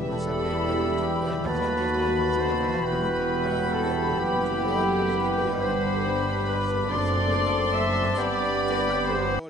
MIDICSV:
0, 0, Header, 1, 13, 480
1, 0, Start_track
1, 0, Key_signature, 1, "minor"
1, 0, Tempo, 924499
1, 50, Time_signature, 6, 3, 24, 8
1, 1009, Tempo, 903614
1, 2449, Tempo, 947867
1, 2929, Tempo, 864553
1, 5034, End_track
2, 0, Start_track
2, 0, Title_t, "Flute"
2, 0, Program_c, 0, 73
2, 48, Note_on_c, 0, 83, 46
2, 2908, Note_off_c, 0, 83, 0
2, 2915, Note_on_c, 0, 86, 54
2, 5034, Note_off_c, 0, 86, 0
2, 5034, End_track
3, 0, Start_track
3, 0, Title_t, "Violin section"
3, 0, Program_c, 1, 48
3, 48, Note_on_c, 1, 83, 46
3, 748, Note_off_c, 1, 83, 0
3, 770, Note_on_c, 1, 83, 47
3, 1480, Note_off_c, 1, 83, 0
3, 1489, Note_on_c, 1, 83, 47
3, 2906, Note_off_c, 1, 83, 0
3, 2933, Note_on_c, 1, 83, 52
3, 3645, Note_off_c, 1, 83, 0
3, 3657, Note_on_c, 1, 84, 52
3, 4363, Note_off_c, 1, 84, 0
3, 4369, Note_on_c, 1, 83, 57
3, 5034, Note_off_c, 1, 83, 0
3, 5034, End_track
4, 0, Start_track
4, 0, Title_t, "Oboe"
4, 0, Program_c, 2, 68
4, 47, Note_on_c, 2, 76, 50
4, 759, Note_on_c, 2, 81, 49
4, 767, Note_off_c, 2, 76, 0
4, 1482, Note_on_c, 2, 79, 55
4, 1490, Note_off_c, 2, 81, 0
4, 3498, Note_off_c, 2, 79, 0
4, 3651, Note_on_c, 2, 81, 49
4, 4361, Note_on_c, 2, 79, 63
4, 4369, Note_off_c, 2, 81, 0
4, 5034, Note_off_c, 2, 79, 0
4, 5034, End_track
5, 0, Start_track
5, 0, Title_t, "Trumpet section"
5, 0, Program_c, 3, 61
5, 43, Note_on_c, 3, 69, 66
5, 506, Note_off_c, 3, 69, 0
5, 527, Note_on_c, 3, 67, 53
5, 765, Note_on_c, 3, 71, 67
5, 768, Note_off_c, 3, 67, 0
5, 1248, Note_on_c, 3, 72, 61
5, 1251, Note_off_c, 3, 71, 0
5, 1485, Note_on_c, 3, 71, 67
5, 1491, Note_off_c, 3, 72, 0
5, 1951, Note_off_c, 3, 71, 0
5, 1952, Note_on_c, 3, 69, 64
5, 2191, Note_on_c, 3, 67, 73
5, 2196, Note_off_c, 3, 69, 0
5, 2921, Note_on_c, 3, 72, 74
5, 2923, Note_off_c, 3, 67, 0
5, 3405, Note_off_c, 3, 72, 0
5, 3417, Note_on_c, 3, 71, 59
5, 3651, Note_on_c, 3, 74, 75
5, 3656, Note_off_c, 3, 71, 0
5, 4118, Note_on_c, 3, 76, 68
5, 4123, Note_off_c, 3, 74, 0
5, 4280, Note_off_c, 3, 76, 0
5, 4352, Note_on_c, 3, 74, 78
5, 4833, Note_off_c, 3, 74, 0
5, 4840, Note_on_c, 3, 72, 71
5, 5034, Note_off_c, 3, 72, 0
5, 5034, End_track
6, 0, Start_track
6, 0, Title_t, "Violin section"
6, 0, Program_c, 4, 48
6, 45, Note_on_c, 4, 69, 57
6, 508, Note_off_c, 4, 69, 0
6, 531, Note_on_c, 4, 67, 41
6, 770, Note_off_c, 4, 67, 0
6, 775, Note_on_c, 4, 71, 57
6, 1248, Note_on_c, 4, 72, 55
6, 1257, Note_off_c, 4, 71, 0
6, 1491, Note_off_c, 4, 72, 0
6, 1494, Note_on_c, 4, 71, 57
6, 1956, Note_off_c, 4, 71, 0
6, 1959, Note_on_c, 4, 69, 51
6, 2193, Note_on_c, 4, 67, 62
6, 2200, Note_off_c, 4, 69, 0
6, 2916, Note_on_c, 4, 72, 60
6, 2925, Note_off_c, 4, 67, 0
6, 3403, Note_off_c, 4, 72, 0
6, 3404, Note_on_c, 4, 71, 46
6, 3641, Note_on_c, 4, 74, 60
6, 3650, Note_off_c, 4, 71, 0
6, 4110, Note_on_c, 4, 76, 65
6, 4118, Note_off_c, 4, 74, 0
6, 4355, Note_off_c, 4, 76, 0
6, 4356, Note_on_c, 4, 74, 69
6, 4835, Note_off_c, 4, 74, 0
6, 4847, Note_on_c, 4, 72, 62
6, 5034, Note_off_c, 4, 72, 0
6, 5034, End_track
7, 0, Start_track
7, 0, Title_t, "Viola section"
7, 0, Program_c, 5, 48
7, 0, Note_on_c, 5, 59, 30
7, 54, Note_off_c, 5, 59, 0
7, 56, Note_on_c, 5, 67, 44
7, 57, Note_on_c, 5, 52, 42
7, 752, Note_off_c, 5, 67, 0
7, 753, Note_off_c, 5, 52, 0
7, 770, Note_on_c, 5, 54, 45
7, 771, Note_on_c, 5, 66, 44
7, 1482, Note_on_c, 5, 64, 45
7, 1483, Note_on_c, 5, 55, 45
7, 1494, Note_off_c, 5, 54, 0
7, 1494, Note_off_c, 5, 66, 0
7, 2183, Note_off_c, 5, 64, 0
7, 2194, Note_on_c, 5, 71, 47
7, 2440, Note_off_c, 5, 71, 0
7, 2441, Note_on_c, 5, 69, 51
7, 2684, Note_off_c, 5, 69, 0
7, 2693, Note_on_c, 5, 71, 53
7, 2915, Note_off_c, 5, 71, 0
7, 2918, Note_off_c, 5, 55, 0
7, 2921, Note_on_c, 5, 71, 50
7, 2924, Note_on_c, 5, 55, 48
7, 3638, Note_off_c, 5, 71, 0
7, 3640, Note_off_c, 5, 55, 0
7, 3655, Note_on_c, 5, 69, 49
7, 3658, Note_on_c, 5, 57, 48
7, 4349, Note_off_c, 5, 57, 0
7, 4362, Note_off_c, 5, 69, 0
7, 4368, Note_on_c, 5, 67, 51
7, 4372, Note_on_c, 5, 59, 52
7, 5034, Note_off_c, 5, 59, 0
7, 5034, Note_off_c, 5, 67, 0
7, 5034, End_track
8, 0, Start_track
8, 0, Title_t, "Clarinet"
8, 0, Program_c, 6, 71
8, 49, Note_on_c, 6, 64, 45
8, 768, Note_on_c, 6, 66, 50
8, 776, Note_off_c, 6, 64, 0
8, 2202, Note_on_c, 6, 64, 44
8, 2210, Note_off_c, 6, 66, 0
8, 2926, Note_off_c, 6, 64, 0
8, 2929, Note_on_c, 6, 62, 50
8, 5034, Note_off_c, 6, 62, 0
8, 5034, End_track
9, 0, Start_track
9, 0, Title_t, "Harp"
9, 0, Program_c, 7, 46
9, 0, Note_on_c, 7, 52, 42
9, 0, Note_on_c, 7, 64, 36
9, 4, Note_on_c, 7, 67, 36
9, 27, Note_on_c, 7, 71, 34
9, 675, Note_on_c, 7, 51, 39
9, 701, Note_on_c, 7, 66, 31
9, 723, Note_on_c, 7, 69, 32
9, 739, Note_off_c, 7, 71, 0
9, 743, Note_off_c, 7, 52, 0
9, 745, Note_on_c, 7, 71, 31
9, 755, Note_off_c, 7, 64, 0
9, 766, Note_off_c, 7, 67, 0
9, 1395, Note_on_c, 7, 52, 42
9, 1420, Note_on_c, 7, 64, 37
9, 1441, Note_on_c, 7, 67, 35
9, 1460, Note_off_c, 7, 71, 0
9, 1465, Note_off_c, 7, 51, 0
9, 1478, Note_off_c, 7, 66, 0
9, 1489, Note_off_c, 7, 69, 0
9, 2836, Note_on_c, 7, 43, 43
9, 2859, Note_on_c, 7, 62, 36
9, 2873, Note_off_c, 7, 67, 0
9, 2900, Note_off_c, 7, 52, 0
9, 2904, Note_on_c, 7, 71, 37
9, 2912, Note_off_c, 7, 64, 0
9, 3564, Note_on_c, 7, 42, 42
9, 3578, Note_off_c, 7, 62, 0
9, 3585, Note_on_c, 7, 62, 35
9, 3611, Note_on_c, 7, 69, 38
9, 3625, Note_off_c, 7, 43, 0
9, 3635, Note_on_c, 7, 72, 38
9, 3663, Note_off_c, 7, 71, 0
9, 4270, Note_on_c, 7, 43, 48
9, 4289, Note_off_c, 7, 62, 0
9, 4296, Note_on_c, 7, 62, 42
9, 4336, Note_off_c, 7, 42, 0
9, 4343, Note_on_c, 7, 71, 43
9, 4359, Note_off_c, 7, 69, 0
9, 4371, Note_off_c, 7, 72, 0
9, 5034, Note_off_c, 7, 43, 0
9, 5034, Note_off_c, 7, 62, 0
9, 5034, Note_off_c, 7, 71, 0
9, 5034, End_track
10, 0, Start_track
10, 0, Title_t, "French horn section"
10, 0, Program_c, 8, 60
10, 50, Note_on_c, 8, 64, 46
10, 53, Note_on_c, 8, 55, 51
10, 749, Note_off_c, 8, 64, 0
10, 751, Note_off_c, 8, 55, 0
10, 773, Note_on_c, 8, 57, 46
10, 773, Note_on_c, 8, 66, 49
10, 1403, Note_off_c, 8, 57, 0
10, 1403, Note_off_c, 8, 66, 0
10, 1494, Note_on_c, 8, 59, 49
10, 1496, Note_on_c, 8, 64, 51
10, 2910, Note_off_c, 8, 64, 0
10, 2941, Note_on_c, 8, 62, 50
10, 3635, Note_off_c, 8, 59, 0
10, 3651, Note_on_c, 8, 60, 50
10, 5034, Note_off_c, 8, 60, 0
10, 5034, Note_off_c, 8, 62, 0
10, 5034, End_track
11, 0, Start_track
11, 0, Title_t, "Bassoon"
11, 0, Program_c, 10, 70
11, 47, Note_on_c, 10, 55, 51
11, 763, Note_on_c, 10, 59, 48
11, 771, Note_off_c, 10, 55, 0
11, 3501, Note_off_c, 10, 59, 0
11, 3655, Note_on_c, 10, 60, 51
11, 4340, Note_off_c, 10, 60, 0
11, 4362, Note_on_c, 10, 59, 61
11, 5034, Note_off_c, 10, 59, 0
11, 5034, End_track
12, 0, Start_track
12, 0, Title_t, "Cello section"
12, 0, Program_c, 11, 48
12, 45, Note_on_c, 11, 40, 49
12, 747, Note_off_c, 11, 40, 0
12, 760, Note_on_c, 11, 39, 47
12, 1482, Note_on_c, 11, 40, 48
12, 1489, Note_off_c, 11, 39, 0
12, 2182, Note_off_c, 11, 40, 0
12, 2198, Note_on_c, 11, 42, 46
12, 2927, Note_off_c, 11, 42, 0
12, 2927, Note_on_c, 11, 43, 54
12, 3642, Note_off_c, 11, 43, 0
12, 3649, Note_on_c, 11, 42, 54
12, 4359, Note_off_c, 11, 42, 0
12, 4366, Note_on_c, 11, 43, 55
12, 5034, Note_off_c, 11, 43, 0
12, 5034, End_track
13, 0, Start_track
13, 0, Title_t, "Double bass section"
13, 0, Program_c, 12, 48
13, 49, Note_on_c, 12, 28, 53
13, 749, Note_off_c, 12, 28, 0
13, 763, Note_on_c, 12, 39, 53
13, 1487, Note_on_c, 12, 28, 58
13, 1490, Note_off_c, 12, 39, 0
13, 2185, Note_off_c, 12, 28, 0
13, 2197, Note_on_c, 12, 30, 50
13, 2925, Note_on_c, 12, 31, 59
13, 2926, Note_off_c, 12, 30, 0
13, 3641, Note_off_c, 12, 31, 0
13, 3659, Note_on_c, 12, 30, 59
13, 4362, Note_on_c, 12, 31, 68
13, 4364, Note_off_c, 12, 30, 0
13, 5034, Note_off_c, 12, 31, 0
13, 5034, End_track
0, 0, End_of_file